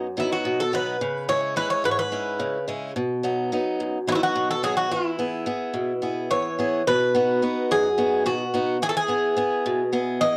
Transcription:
Already playing: F#2
0.17 F#3 B3 D#4 E4
0.33 F#4
0.45 B2
0.60 A4
0.73 F#3 B3 D#4 B4
1.01 C#3
1.29 G#3 C#4 E4 C#5
1.56 G#3 C#4 E4 B4
1.70 C#5
1.84 G#2 B4
1.91 C#5
1.99 B4
2.12 G#3 C#4 E4
2.40 C#3
2.68 G#3 C#4 E4
2.96 B2
3.23 F#3 B3 D#4
3.52 F#3 B3 D#4
3.80 F#2
4.07 F#3 B3 D#4 E4
4.12 E4 F#4
4.23 F#4
4.35 B2
4.51 A4
4.63 F#3 B3 D#4 G#4
4.77 F#4
4.91 E3 E4
5.19 B3 E4 G#4
5.46 B3 E4 G#4
5.74 B2
6.02 B3 E4 G#4
6.31 E3 C#5
6.59 B3 E4 G#4
6.87 B2 B4
7.15 B3 D#4 F#4
7.42 B3 D#4 F#4
7.71 F#2 G#4
7.98 B3 D#4 F#4
8.26 B2 F#4
8.54 B3 D#4 F#4
8.82 E3 G#4
8.89 A4
8.97 G#4
9.08 B3 E4 G#4
9.37 B3 E4 G#4
9.66 B2
9.93 B3 E4 G#4
10.21 E3 D#5

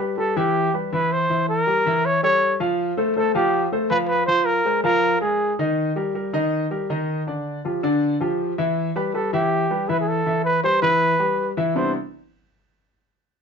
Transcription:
0.00 G3 G4 B4
0.18 G3 G4 A4 B4
0.36 E3 E4 G4 E5
0.74 G3 G4 B4
0.93 E3 E4 B4 E5
1.12 C5
1.30 E3 E4 E5
1.49 A#4
1.67 G3 G4 A#4
1.86 E3 E4 E5
2.06 C#5
2.23 G3 G4 A4 C#5
2.60 F3 F4 F5
2.97 A3 A4 C5
3.16 A3 A4 C5
3.35 F3 F4 G4 F5
3.72 A3 A4 C5
3.90 F3 F4 B4 F5
4.08 B4
4.26 F3 F4 C5 F5
4.45 A#4
4.65 G#3 G#4 C5
4.84 F3 F4 A#4 F5
5.21 G#3 G#4 A#4
5.59 D#3 D#4 D#5
5.96 G3 G4 A#4
6.15 G3 G4 A#4
6.33 D#3 D#4 D#5
6.71 G3 G4 A#4
6.90 D#3 D#4 D#5
7.27 D3 D4 D5
7.65 F3 F4 G4
7.83 D3 D4 D5
8.20 F3 F4 G4
8.58 E3 E4 E5
8.96 G3 G4 B4
9.14 G3 G4 A4 B4
9.33 E3 E4 G4 E5
9.70 G3 G4 B4
9.89 E3 E4 B4 E5
10.00 G#4
10.08 A4
10.26 E3 E4 E5
10.45 B4
10.63 G3 G4 B4 C5
10.82 E3 E4 B4 E5
11.20 G3 G4 B4
11.57 E3 E4 E5
11.75 C3 G3 B3 C4 D4 E4 C5

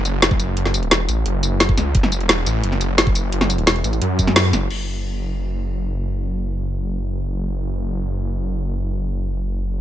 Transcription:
Already playing: F#1
0.05 closed hi-hat, tambourine
0.22 F#1, snare, closed hi-hat
0.31 kick
0.40 closed hi-hat, tambourine
0.57 F#1, closed hi-hat
0.66 snare
0.74 closed hi-hat, tambourine
0.83 closed hi-hat
0.91 E1, snare, closed hi-hat
1.08 A1, closed hi-hat, tambourine
1.26 F#1, closed hi-hat
1.43 closed hi-hat, tambourine
1.60 snare, closed hi-hat
1.69 kick
1.77 C#2, snare, closed hi-hat, tambourine
1.95 F#1, kick, closed hi-hat
2.03 snare
2.12 closed hi-hat, tambourine
2.21 closed hi-hat
2.29 E1, snare, closed hi-hat
2.46 A1, closed hi-hat, tambourine
2.64 F#1, closed hi-hat
2.72 snare
2.81 closed hi-hat, tambourine
2.98 F#1, snare, closed hi-hat
3.07 kick
3.15 closed hi-hat, tambourine
3.32 F#1, closed hi-hat
3.41 snare, tambourine
3.50 closed hi-hat, tambourine
3.58 closed hi-hat
3.67 E1, snare, closed hi-hat
3.76 closed hi-hat
3.84 A1, closed hi-hat, tambourine
3.93 closed hi-hat, tambourine
4.02 F#2, closed hi-hat
4.19 kick, closed hi-hat, tambourine
4.27 snare
4.36 snare, closed hi-hat
4.53 F#1, snare, closed hi-hat, tambourine
4.70 F#1, crash

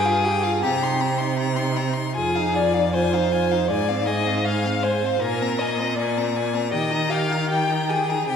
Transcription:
Already playing: G2 G#4
0.05 F4 F5
0.24 G4 G5
0.43 F4 F5
0.63 C3 C4 G4 A#5
0.82 D#4 C6
1.01 C4 A#5
1.19 D#4 C6
1.39 C4 A#5
1.56 D#4 C6
1.77 C4 A#5
1.94 D#4 C6
2.15 F2 F4 G#4 G#5
2.35 D#4 F5
2.54 F4 D5 G#5
2.74 D#4 F5
2.93 F4 C5 G#5
3.13 D#4 F5
3.32 F4 G#5
3.52 D#4 F5
3.68 G#2 G#3 D5 G#5
3.88 C4 F5
4.07 G#3 D#5 G#5
4.26 C4 F5
4.45 G#3 F5 G#5
4.66 C4 F5
4.83 G#3 C5 G#5
5.02 C4 F5
5.21 A#2 A#3 A#4 G#5
5.42 C4 A#5
5.59 A#3 D#5 G#5
5.79 C4 A#5
5.96 A#3 D5 G#5
6.17 C4 A#5
6.36 A#3 G#5
6.54 C4 A#5
6.71 D#3 G4 D#5 G5
6.91 D#4 A#5
7.09 G4 F5 G5
7.29 D#4 A#5
7.49 G4 G5
7.68 D#4 A#5
7.89 G4 G#4 G5
8.10 D#4 A#5
8.28 C3 C4 G4 G5

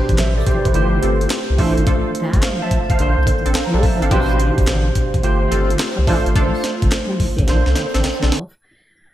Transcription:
Already playing: B2 D4 G4 C5
0.09 G1, kick, closed hi-hat
0.18 A1 B4 E5, snare, clap, closed hi-hat
0.37 A4 D5
0.46 G4 C5, kick, closed hi-hat
0.65 A1 E4 B4, kick, closed hi-hat
0.74 G1 A3 F4 G4 C5, closed hi-hat
1.02 G1 C4 F4 A4, closed hi-hat
1.21 closed hi-hat
1.30 snare, clap, closed hi-hat
1.50 C2
1.58 A1 A3 D4 F4 A4 C5, kick, open hi-hat
1.77 G#1, closed hi-hat
1.87 A1 D4 F4 A4, kick, closed hi-hat
2.15 closed hi-hat
2.33 G1, kick, closed hi-hat
2.42 C5 F5, snare, clap, closed hi-hat
2.62 E5 A5
2.71 A1, kick, closed hi-hat
2.90 A1 C5 F5, kick, closed hi-hat
2.99 A#1 A#3 D4 A4 C5, closed hi-hat
3.18 C2
3.27 kick, closed hi-hat
3.46 A1 C4 D4 A4, closed hi-hat
3.55 A#1 F5 A#5, snare, clap, closed hi-hat
3.73 A#1 C4 D4 A4
3.83 E5 A5, kick, open hi-hat
4.02 G#1 C4 D4 A4 C5 F5, closed hi-hat
4.11 A1 B2 C4 D4 G4 B4 C5, kick, closed hi-hat
4.40 closed hi-hat
4.58 G1, kick, closed hi-hat
4.67 A1, snare, clap, closed hi-hat
4.95 kick, closed hi-hat
5.14 A1, kick, closed hi-hat
5.23 G1 A3 F4 G4 C5, closed hi-hat
5.51 G1 C4 F4 A4, closed hi-hat
5.70 closed hi-hat
5.79 snare, clap, closed hi-hat
5.98 C2
6.07 A1 A3 D4 F4 A4 C5, kick, open hi-hat
6.26 G#1, closed hi-hat
6.35 A1 D4 F4 A4, kick, closed hi-hat
6.64 snare, closed hi-hat
6.82 G1, kick, closed hi-hat
6.92 snare, clap, closed hi-hat
7.20 A1, kick, open hi-hat
7.39 A1, kick, closed hi-hat
7.47 A#1 A#3 D4 A4 C5, snare, closed hi-hat
7.66 C2, snare
7.76 snare, closed hi-hat
7.94 A1 C4 D4 A4, snare, closed hi-hat
8.04 A#1, snare, closed hi-hat
8.23 A#1 C4 D4 A4, snare
8.32 snare, open hi-hat

